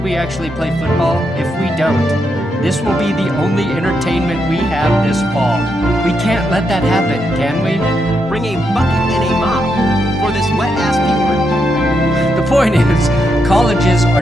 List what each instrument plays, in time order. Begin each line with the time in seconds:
Already playing: double bass section C2, harp C3 G3 A#3 A#4, viola section G3 A#3
0.09 cello section E3, violin section E5, flute E5
0.19 cello section D3, violin section A4 D5
0.24 violin section D5, flute D5
0.34 cello section C3, violin section G4 C5, flute C5
0.60 cello section E3, violin section E5, flute E5
0.85 timpani F2, harp F2, double bass section F2, cello section D3, viola section A3 F4, clarinet C4, french horn section C4 F4, trumpet A4, violin section D5, flute D5, oboe A5
1.11 double bass section F2, harp F3, viola section F3 C4
1.35 double bass section F2, cello section C3, viola section C3 A3, clarinet C4, violin section C5, harp C5, flute C5, oboe A5
1.51 cello section F3, violin section F5, flute F5
1.60 double bass section F2, viola section F3 C4, harp F4
1.68 cello section E3, violin section E5, flute E5
1.84 harp G2, double bass section G2, cello section D3, french horn section A#3 G4, viola section A#3 A#4, clarinet A#3, trumpet A4, violin section D5, flute D5, oboe A5
2.10 double bass section G2, harp G3, viola section A3 A4
2.22 cello section C3, violin section C5, flute C5
2.33 double bass section G2, cello section A#2, viola section G3 G4, clarinet A#3, harp A4, violin section A#4, flute A#4, oboe A5
2.51 cello section C3, violin section C5, flute C5
2.59 double bass section G2, viola section A3 A4, harp A#3
2.67 cello section D3, violin section D5, flute D5
2.84 double bass section D2, cello section D3, harp D3, french horn section C4 F4, viola section C4 F4, clarinet C4, trumpet A4, violin section D5, oboe F5
2.88 flute D5
3.09 double bass section D2, viola section A3 D4, harp C4
3.21 cello section C3, violin section C5, flute C5
3.33 double bass section D2, cello section A2, viola section F3 C4, clarinet C4, harp F4, violin section A4, oboe F5
3.37 flute A4
3.51 cello section A#2, violin section A#4, flute A#4
3.58 double bass section D2, viola section A3 D4, harp A4
3.67 cello section C3, violin section C5, flute C5
3.83 double bass section C2, cello section C3, harp C3, viola section C4 E4, clarinet C4, french horn section C4 E4, trumpet G4, violin section C5, flute C5, oboe E5
4.08 double bass section C2, viola section G3 C4, cello section G3, harp C4, violin section G5, flute G5
4.21 cello section F3, violin section F5, flute F5
4.32 double bass section C2, cello section E3, viola section E3 G3, clarinet C4, harp G4, violin section E5, oboe E5, flute E5
4.56 double bass section C2, viola section G3 C4, cello section A3, harp E4, violin section A5, flute A5
4.82 double bass section A#1, timpani A#2, harp A#2, cello section G3, french horn section D4 F4, viola section D4 F4, clarinet D4, trumpet A#4, oboe F5, violin section G5, flute G5
5.07 double bass section A#1, viola section A#3 D4, harp A#3
5.31 double bass section A#1, viola section F3 A#3, cello section F3, clarinet D4, harp F4, violin section F5, oboe F5, flute F5
5.48 cello section A3, violin section A5, flute A5
5.57 double bass section A#1, viola section A#3 D4, harp D4
5.65 cello section G3, violin section G5, flute G5
5.82 double bass section A#1, harp F3, cello section F3, french horn section D4 F4, viola section D4 F4, clarinet D4, trumpet A#4, violin section F5, oboe F5, flute F5
6.06 double bass section A#1, harp A#3, viola section A#3 D4
6.19 cello section E3, flute E5, violin section E5
6.30 double bass section A#1, cello section D3, viola section F3 A#3, clarinet D4, harp F4, flute D5, violin section D5, oboe F5
6.47 cello section E3, violin section E5, flute E5
6.55 double bass section A#1, viola section A#3 D4, harp D4
6.64 cello section F3, violin section F5, flute F5
6.80 double bass section A1, harp A2, cello section F3, french horn section C4 E4, clarinet C4, viola section C4 A4, trumpet C5, oboe E5, violin section F5, flute F5
7.06 double bass section A1, viola section A3 E4, harp C4
7.19 cello section E3, violin section E5, flute E5
7.30 double bass section A1, cello section C3, viola section E3 C4, clarinet C4, harp A4, flute C5, violin section C5, oboe E5
7.47 cello section D3, violin section D5, flute D5
7.55 double bass section A1, viola section A3 E4, harp E4
7.64 cello section E3, flute E5, violin section E5
7.79 double bass section A1, harp E3, cello section E3, french horn section C4 E4, clarinet C4, viola section C4 A4, trumpet C5, oboe E5, violin section E5, flute E5
8.04 double bass section A1, viola section A3 E4, harp C4
8.29 double bass section A1, viola section E3 C4, harp A4
8.53 double bass section A1, cello section F3, viola section A3 E4, harp E4, violin section F5, flute F5
8.64 cello section G3, flute G5, violin section G5
8.76 double bass section F1, harp F2, timpani F2, cello section A3, clarinet C4, french horn section C4, viola section C4 C5, trumpet C5, oboe F5, violin section A5, flute A5
8.80 french horn section F4
9.03 harp C4, viola section C4 C5
9.25 double bass section F1, cello section A3, viola section C4 C5, harp A4, violin section A5, flute A5
9.43 cello section G3, violin section G5, flute G5
9.52 viola section C4 C5, harp F4
9.59 cello section A3, violin section A5, flute A5
9.76 double bass section G1, harp G2, french horn section A#2 G4, cello section G3, clarinet A#3, viola section A#3 A4, trumpet A4, violin section G5, flute G5, oboe A5
10.01 harp A3, viola section A#3 A4
10.25 double bass section G1, cello section A3, viola section A#3 A4, violin section A5, flute A5
10.51 viola section A#3 A4, harp D4
10.63 cello section A#3, violin section A#5, flute A#5
10.74 double bass section D2, harp D3, cello section G3, french horn section A3, viola section C4 F4, clarinet C4, trumpet C5, oboe F5, violin section G5
10.78 french horn section F4, flute G5
10.99 harp C4, viola section C4 F4
11.24 double bass section D2, viola section C4 F4, harp F4
11.49 cello section A3, viola section C4 F4, harp D4, violin section A5, flute A5
11.74 double bass section C2, harp C3, cello section E3, french horn section G3 E4, clarinet C4, viola section C4 E4, violin section E5, flute E5, oboe G5
12.00 harp C4, viola section C4 E4
12.25 double bass section C2, viola section C4 E4, harp G4
12.50 viola section C4 E4, harp E4
12.74 double bass section A#1, timpani A#2, harp A#2, cello section D3, french horn section F3 F4, viola section D4 F4, clarinet D4, trumpet A#4, violin section D5, flute D5, oboe F5
13.01 harp D4, viola section D4 F4
13.25 double bass section A#1, viola section D4 F4, harp A#4
13.49 cello section D3, viola section D4 F4, harp F4, violin section D5, flute D5
13.75 double bass section A#1, cello section F3, harp F3, clarinet D4, viola section D4 F4, oboe F5, violin section F5, flute F5
14.00 viola section D4 F4, harp D4